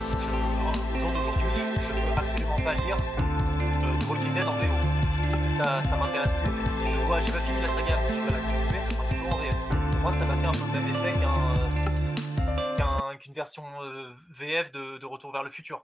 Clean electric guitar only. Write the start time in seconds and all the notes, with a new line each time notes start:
Already playing: A3
0.33 G4
0.95 C4
1.15 C5
1.56 A3
1.97 G4
2.58 C4
2.78 C5
3.19 D3
3.60 D4
4.21 C4
4.42 D5
4.83 D3
5.23 D4
5.84 C4
6.05 D5
6.45 A3
6.87 G4
7.48 C4
7.68 C5
8.09 A3
8.50 G4
9.11 C4
9.31 C5
9.72 D3
10.13 D4
10.74 C4
10.95 D5
11.36 D3
11.76 D4
12.37 C4
12.58 D5